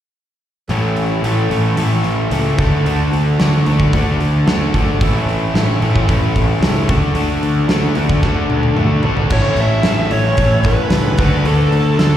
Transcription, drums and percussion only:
0.69 open hi-hat soft
0.96 open hi-hat soft
1.24 open hi-hat medium
1.51 open hi-hat soft
1.77 open hi-hat medium
2.04 open hi-hat soft
2.31 open hi-hat medium
2.59 kick loud
2.59 open hi-hat soft
2.86 open hi-hat medium
3.13 open hi-hat soft
3.40 snare medium
3.40 open hi-hat medium
3.66 open hi-hat soft
3.80 kick medium
3.93 kick medium
3.93 open hi-hat medium
4.20 open hi-hat soft
4.47 snare loud
4.47 open hi-hat medium
4.74 kick medium
4.74 open hi-hat soft
5.01 kick medium
5.01 open hi-hat medium
5.29 open hi-hat soft
5.55 snare medium
5.55 open hi-hat medium
5.82 open hi-hat soft
5.96 kick medium
6.09 kick medium
6.09 open hi-hat medium
6.36 kick medium
6.36 open hi-hat soft
6.63 snare loud
6.63 open hi-hat medium
6.89 kick loud
6.89 open hi-hat soft
7.15 open hi-hat medium
7.43 open hi-hat soft
7.69 snare loud
7.69 open hi-hat medium
7.95 open hi-hat soft
8.09 kick medium
8.23 kick medium
8.23 snare soft
8.50 high tom medium
8.63 high tom medium
8.77 mid tom medium
9.03 floor tom medium
9.17 floor tom medium
9.30 kick loud
9.30 crash medium
9.57 open hi-hat soft
9.83 snare loud
9.83 open hi-hat medium
10.11 open hi-hat soft
10.37 kick medium
10.37 open hi-hat medium
10.64 kick medium
10.64 open hi-hat medium
10.90 snare loud
10.90 open hi-hat medium
11.18 kick loud
11.18 open hi-hat medium
11.45 open hi-hat medium
11.72 open hi-hat soft
11.99 snare medium
11.99 open hi-hat medium

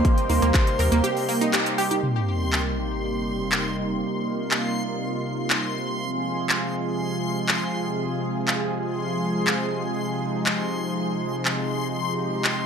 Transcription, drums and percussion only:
0.05 kick loud
0.05 closed hi-hat medium
0.18 closed hi-hat soft
0.29 open hi-hat loud
0.29 high conga loud
0.42 closed hi-hat medium
0.42 low conga medium
0.54 kick loud
0.54 clap loud
0.54 closed hi-hat medium
0.67 closed hi-hat soft
0.79 clap soft
0.79 open hi-hat loud
0.92 closed hi-hat medium
1.04 closed hi-hat medium
1.17 open hi-hat medium
1.29 open hi-hat loud
1.41 closed hi-hat medium
1.53 clap loud
1.53 closed hi-hat medium
1.66 closed hi-hat soft
1.78 open hi-hat loud
1.91 closed hi-hat medium
1.91 high conga medium
2.53 clap loud
3.52 clap loud
4.51 clap loud
5.50 clap loud
6.49 clap loud
7.49 clap loud
8.48 clap loud
9.47 clap loud
10.46 clap loud
11.45 clap loud
12.45 clap loud

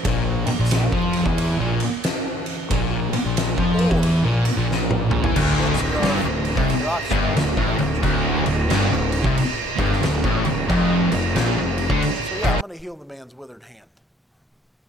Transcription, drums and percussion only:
0.05 kick loud
0.05 ride medium
0.47 ride medium
0.71 snare loud
0.71 ride loud
0.92 kick loud
1.13 snare soft
1.13 ride medium
1.26 kick loud
1.38 ride medium
1.80 ride medium
2.04 snare loud
2.04 ride medium
2.46 ride medium
2.71 kick loud
2.71 ride medium
3.13 ride medium
3.37 snare loud
3.37 ride loud
3.58 kick loud
3.79 ride medium
3.91 kick loud
4.03 ride loud
4.45 ride medium
4.71 snare medium
4.91 high tom medium
5.11 mid tom medium
5.24 floor tom medium
5.36 kick loud
5.36 crash loud
5.36 crash medium
5.78 crash medium
6.03 snare loud
6.03 crash medium
6.45 crash medium
6.57 kick loud
6.70 crash medium
7.12 kick loud
7.12 crash medium
7.37 snare loud
7.37 crash medium
7.57 kick loud
7.78 crash medium
8.03 kick loud
8.03 crash medium
8.46 crash medium
8.70 snare loud
8.70 crash medium
9.12 crash medium
9.24 kick loud
9.38 crash medium
9.78 kick loud
9.78 crash medium
9.93 snare soft
10.03 snare loud
10.03 crash medium
10.24 kick loud
10.45 crash medium
10.70 kick loud
10.70 crash medium
11.12 crash medium
11.36 snare loud
11.36 crash medium
11.78 crash medium
11.90 kick loud
12.02 crash medium
12.44 kick loud
12.44 crash medium
12.57 snare soft

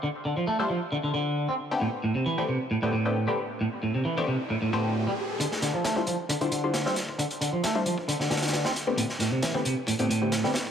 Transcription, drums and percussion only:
5.40 kick loud
5.40 closed hi-hat medium
5.51 snare soft
5.62 snare soft
5.62 closed hi-hat medium
5.84 snare loud
5.84 closed hi-hat medium
5.96 kick medium
6.07 closed hi-hat medium
6.29 kick loud
6.29 closed hi-hat medium
6.41 closed hi-hat soft
6.52 closed hi-hat medium
6.74 snare loud
6.74 closed hi-hat medium
6.86 snare medium
6.96 snare soft
6.96 closed hi-hat medium
7.09 kick medium
7.19 kick loud
7.19 closed hi-hat medium
7.31 closed hi-hat soft
7.41 closed hi-hat medium
7.64 snare loud
7.64 closed hi-hat medium
7.75 kick medium
7.86 closed hi-hat medium
7.98 kick medium
8.09 closed hi-hat medium
8.20 snare soft
8.30 snare medium
8.30 closed hi-hat medium
8.36 snare medium
8.36 closed hi-hat medium
8.42 snare medium
8.42 closed hi-hat medium
8.48 snare medium
8.48 closed hi-hat medium
8.53 snare loud
8.53 closed hi-hat medium
8.65 snare loud
8.76 snare soft
8.76 closed hi-hat medium
8.98 kick loud
8.98 closed hi-hat medium
9.09 snare soft
9.20 snare soft
9.20 closed hi-hat medium
9.43 snare loud
9.43 closed hi-hat medium
9.54 kick medium
9.65 closed hi-hat medium
9.87 kick loud
9.87 closed hi-hat medium
9.99 closed hi-hat soft
10.11 closed hi-hat medium
10.32 snare loud
10.32 closed hi-hat medium
10.44 snare soft
10.54 snare loud
10.54 closed hi-hat medium
10.67 kick medium

